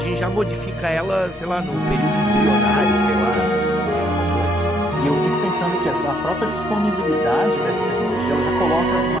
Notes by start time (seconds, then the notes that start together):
Already playing: A#1 D3 A#3 F4 A#4 D5
0.53 D#3 D#5
1.42 F#3 F#5
1.70 D#2 D#3 G#3 D#4 F#4 A#4 D#5 F#5 G#5
2.25 F4 G#4
2.79 F4 F#4 A#4 C#5
3.32 F#3 D#4 A#4 F#5
3.85 F2 G#3 D4 F4 G#4 D5 F5 G#5
4.41 F4
4.91 D#2 D#3 A#3 F#4 D#5 A#5
5.43 F4 F#4
5.96 D#4 F#4
6.46 F4 F#4
6.99 F#3 D#4 A#4 F#5
7.55 F4 G#4
8.09 F#1 B3 F#4 A#4 C#5 D#5 B5
8.61 C#5
9.10 G#4 C#5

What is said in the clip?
gente já modifica ela, sei lá, no período embrionário, sei lá, parada doida isso aí, mano. E eu fico pensando que essa, a própria disponibilidade dessa tecnologia, ela já coloca uma